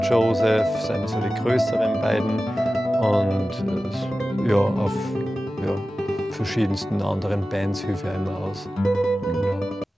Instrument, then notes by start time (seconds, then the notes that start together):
nylon-string guitar
Already playing: G2 B3
0.03 E5
0.11 E5
0.21 E5
0.30 B3
0.40 E5
0.49 E5
0.58 E5
0.66 D3
0.75 D5
0.84 D5
0.94 D5
1.03 A2
1.12 F#5
1.21 F#5
1.30 F#5
1.39 C4
1.49 E5
1.59 E5
1.67 E5
1.75 C4
1.85 D5
1.94 D5
2.02 D5
2.11 A3
2.20 D5
2.29 D5
2.38 D5
2.47 B2
2.57 E5
2.66 E5
2.75 E5
2.85 B3
2.94 E5
3.03 E5
3.13 E5
3.21 B3
3.31 D5
3.39 D5
3.50 D5
3.59 G3
3.68 D5
3.76 D5
3.85 D5
3.93 C3
4.02 C5
4.11 C5
4.20 C5
4.30 G3
4.38 C5
4.49 C5
4.57 C5
4.67 G3
4.76 A4
4.86 A4
4.95 A4
5.04 C4
5.15 G4
5.26 G4
5.36 G4
5.47 D3
5.57 G4
5.67 G4
5.77 G4
5.88 D3
5.98 G4
6.08 G4
6.19 G4
6.30 D3
6.40 F#4
6.49 F#4
6.60 F#4
6.71 D4
6.81 F#4
6.92 F#4
7.02 F#4
7.12 D3
7.22 F#4
7.32 F#4
7.42 F#4
7.53 D4
7.63 F#4
7.74 F#4
7.83 F#4
7.94 D3
8.04 F#4
8.14 F#4
8.26 F#4
8.36 D3
8.46 F#4
8.55 F#4
8.65 F#4
8.76 G2
8.85 B4
8.95 B4
9.04 B4
9.23 B4
9.34 B4
9.43 B4
9.52 D4
9.62 D5
9.71 D5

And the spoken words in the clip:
Joseph sind so die größeren beiden. Und äh, ja, auf ja, verschiedensten anderen Bands hilfe ich immer aus. Genau.